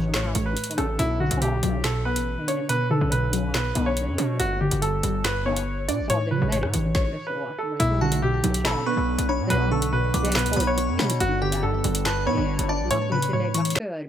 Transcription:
Already playing: 808-style bass A1, synth pluck A2 C#3 E3, grand piano C#5
0.14 synth pluck A2, grand piano C#5, snare, clap
0.35 808-style bass A1, synth pluck A3, closed hi-hat
0.46 grand piano B4
0.57 closed hi-hat
0.64 closed hi-hat
0.71 closed hi-hat
0.78 808-style bass A1, synth pluck C#4, grand piano A4, cross-stick, closed hi-hat
0.99 808-style bass B1, synth pluck B2, grand piano E4, closed hi-hat
1.20 synth pluck D3, grand piano F#4
1.31 808-style bass B1, closed hi-hat
1.42 synth pluck B2, grand piano G4, closed hi-hat
1.63 808-style bass B1, synth pluck F#3, closed hi-hat
1.84 synth pluck B2, grand piano A4, snare, clap, closed hi-hat
2.05 synth pluck B3, grand piano B4
2.16 808-style bass A1, closed hi-hat
2.48 synth pluck D4, grand piano C#5, closed hi-hat
2.69 synth pluck B2, grand piano B4, closed hi-hat
2.90 synth pluck D3, grand piano A4
3.01 808-style bass B1
3.12 synth pluck B2, grand piano B4, closed hi-hat
3.33 synth pluck F#3, closed hi-hat
3.54 synth pluck B2, grand piano B4, snare, clap
3.75 808-style bass B1, synth pluck B3, closed hi-hat
3.86 grand piano C#5
3.97 closed hi-hat
4.08 808-style bass F#2
4.18 808-style bass B2, synth pluck D4, closed hi-hat
4.39 808-style bass G1, synth pluck G2, grand piano F#4, closed hi-hat
4.61 synth pluck D3, grand piano G4
4.71 808-style bass G1, closed hi-hat
4.82 synth pluck G2, grand piano A4, closed hi-hat
5.03 808-style bass G1, synth pluck G3, closed hi-hat
5.24 synth pluck G2, grand piano B4, snare, clap, closed hi-hat
5.46 synth pluck B3, grand piano C#5
5.57 closed hi-hat
5.88 808-style bass B2, synth pluck D4, grand piano D5, closed hi-hat
5.99 808-style bass G1
6.10 synth pluck A2, grand piano C#5, closed hi-hat
6.31 synth pluck C#3, grand piano B4
6.42 808-style bass A1
6.52 synth pluck A2, grand piano C#5, closed hi-hat
6.63 808-style bass A2, cross-stick
6.74 808-style bass A1, synth pluck E3, closed hi-hat
6.95 grand piano C#5, kick, snare
7.27 grand piano B4
7.58 grand piano A4
7.80 808-style bass B1, synth pluck B2, ambient pad B3 D4 F#5, grand piano E4, closed hi-hat
8.01 synth pluck D3, grand piano F#4, synth bell A5
8.12 closed hi-hat
8.22 synth pluck B2, grand piano G4
8.44 808-style bass B1, synth pluck F#3, closed hi-hat
8.54 closed hi-hat
8.65 808-style bass A1, synth pluck B2, grand piano A4, synth bell B5, snare, clap, closed hi-hat
8.86 synth pluck B3, grand piano B4, synth bell C#6
8.97 808-style bass B1
9.18 808-style bass B1, closed hi-hat
9.29 synth pluck D4, grand piano C#5, synth bell B5
9.40 808-style bass B2
9.50 808-style bass B1, synth pluck B2, grand piano B4, closed hi-hat
9.71 synth pluck D3, grand piano A4, synth bell C#6
9.82 closed hi-hat
9.93 synth pluck B2, grand piano B4
10.14 808-style bass B1, synth pluck F#3, synth bell D6, closed hi-hat
10.25 closed hi-hat
10.32 synth pluck B2, grand piano B4, snare, closed hi-hat
10.36 clap, closed hi-hat
10.46 808-style bass D2, closed hi-hat
10.53 808-style bass B1, synth pluck B3, synth bell B5, closed hi-hat
10.60 closed hi-hat
10.67 grand piano C#5
10.78 synth bell C#6, closed hi-hat
10.88 808-style bass F#2
10.99 808-style bass B2, synth pluck D4, synth bell B5, snare
11.10 closed hi-hat
11.20 808-style bass G1, synth pluck G2, ambient pad G3 D4 B4, grand piano F#4, closed hi-hat
11.41 synth pluck D3, grand piano G4, synth bell G5
11.52 closed hi-hat
11.63 synth pluck G2, grand piano A4
11.84 808-style bass G1, synth pluck G3, closed hi-hat
11.95 closed hi-hat
12.05 synth pluck G2, grand piano B4, synth bell A5, snare, clap, closed hi-hat
12.27 808-style bass B2, synth pluck B3, grand piano C#5, synth bell B5
12.37 808-style bass G1
12.59 808-style bass G1, closed hi-hat
12.69 synth pluck D4, grand piano D5, synth bell A5
12.80 808-style bass B1
12.91 synth pluck A2, ambient pad A3 E4 C#5, grand piano C#5, closed hi-hat
13.12 synth pluck C#3, grand piano B4, synth bell B5
13.22 closed hi-hat
13.33 synth pluck A2, grand piano C#5
13.54 synth pluck E3, synth bell C#6, closed hi-hat
13.65 closed hi-hat
13.70 closed hi-hat
13.76 synth pluck A2, grand piano C#5, snare, closed hi-hat

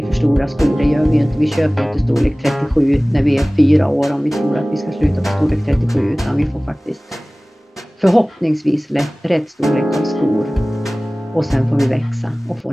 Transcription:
Already playing: upright bass A2, grand piano F3 G#3 C4 D#4 G4
0.12 upright bass A#2
0.36 upright bass C3
0.59 upright bass C#3, grand piano G#3 A#3 C4 C#4 F4, brush sweep, snare
0.83 upright bass C3
1.05 upright bass A#2
1.30 upright bass G#2
1.51 upright bass G2, snare
1.77 upright bass G#2
1.98 upright bass A#2
2.16 snare
2.23 upright bass C3
2.44 upright bass C#3, brush sweep, snare
2.70 upright bass C3
2.93 upright bass A#2
3.17 upright bass G#2
3.37 snare
3.41 upright bass G2
4.02 snare
4.31 grand piano G#3 A#3 C4 D#4 G4, brush sweep, snare
5.03 upright bass F#2
5.24 upright bass G2, snare
5.49 upright bass G#2
5.73 upright bass A#2
5.89 snare
5.96 upright bass G2
6.18 upright bass G#2, brush sweep, snare
6.42 upright bass C2
7.11 snare
7.76 snare
8.06 brush sweep, snare
8.99 snare
9.62 grand piano F3 A3 C#4 D#4 G#4, snare
9.92 brush sweep, snare
10.56 upright bass A2
10.85 snare
11.50 upright bass A#2, snare
11.79 brush sweep, snare

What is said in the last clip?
i för stora skor, det gör vi ju inte. Vi köper ju inte storlek 37 när vi är fyra år om vi tror att vi ska sluta på storlek 37, utan vi får faktiskt förhoppningsvis lätt, rätt storlek av skor. Och sen får vi växa och få